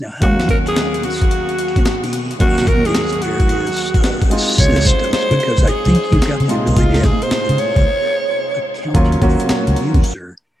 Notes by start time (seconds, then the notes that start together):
0.21 D#2 F#3 A#3 C#4 F#4 F5, kick, closed hi-hat
0.40 snare, closed hi-hat
0.49 A#4, kick, closed hi-hat
0.67 G#4, closed hi-hat
0.76 snare, closed hi-hat
0.94 closed hi-hat
1.03 F#4, closed hi-hat
1.22 kick, closed hi-hat
1.31 closed hi-hat
1.49 closed hi-hat
1.58 closed hi-hat
1.76 kick, closed hi-hat
1.85 snare, closed hi-hat
2.04 closed hi-hat
2.13 closed hi-hat
2.31 closed hi-hat
2.39 D#2 F#3 A#3 C#4 F#4, kick, closed hi-hat
2.58 snare, closed hi-hat
2.67 A#4, kick, closed hi-hat
2.85 G#4, closed hi-hat
2.94 snare, closed hi-hat
3.13 closed hi-hat
3.22 F#4, closed hi-hat
3.40 kick, closed hi-hat
3.49 closed hi-hat
3.67 closed hi-hat
3.77 closed hi-hat
3.94 kick, closed hi-hat
4.04 snare, closed hi-hat
4.22 kick, closed hi-hat
4.30 G#3 C4 D#4 F4, closed hi-hat
4.49 closed hi-hat
4.58 C#2 C#5, kick, closed hi-hat
4.76 snare, closed hi-hat
4.85 C5, kick, closed hi-hat
5.04 closed hi-hat
5.13 C5, muted fingered electric bass stroke, snare, closed hi-hat
5.31 C#3, closed hi-hat
5.40 closed hi-hat
5.58 C#2, kick, closed hi-hat
5.67 G#4, closed hi-hat
5.85 C#2, closed hi-hat
5.95 closed hi-hat
6.13 C#2, kick, closed hi-hat
6.22 snare, closed hi-hat
6.40 C#3, closed hi-hat
6.48 C3 G#3 D#4 F4, closed hi-hat
6.67 C2, closed hi-hat
6.76 C#2 F4, kick, closed hi-hat
6.94 snare, closed hi-hat
7.03 G#4, kick, snare, closed hi-hat
7.22 C5, closed hi-hat
7.31 muted fingered electric bass stroke, snare, closed hi-hat
7.49 C#3, closed hi-hat
7.58 C#5, closed hi-hat
7.76 C#2, kick, closed hi-hat
8.94 D#2 F#3 A#3 C#4 F4, kick, closed hi-hat
9.12 closed hi-hat
9.21 D#2 F#3 A#3 C#4 F#4, kick, closed hi-hat
9.40 closed hi-hat
9.49 muted fingered electric bass stroke, snare, closed hi-hat
9.67 C#2, closed hi-hat
9.76 closed hi-hat
9.94 D#2, kick, closed hi-hat
10.04 closed hi-hat